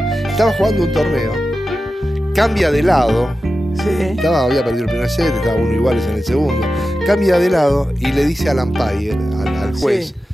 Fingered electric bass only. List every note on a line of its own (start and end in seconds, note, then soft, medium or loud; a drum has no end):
0.00 0.54 G1 loud
0.61 1.73 G1 medium
1.86 muted fingered electric bass stroke soft
2.02 2.66 D2 loud
2.73 3.37 A#1 medium
3.44 4.56 D#2 medium
4.69 muted fingered electric bass stroke soft
4.86 5.50 A#1 loud
5.57 6.21 D#2 medium
6.28 7.40 D#2 medium
7.52 muted fingered electric bass stroke soft
7.69 8.33 A#1 loud
8.40 9.04 D#2 medium
9.11 9.83 D2 loud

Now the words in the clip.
Estaba jugando un torneo. Cambia de lado. Sí. Estaba, había perdido el primer set, estaba uno iguales en el segundo. Cambia de lado y le dice al umpire, al, al juez,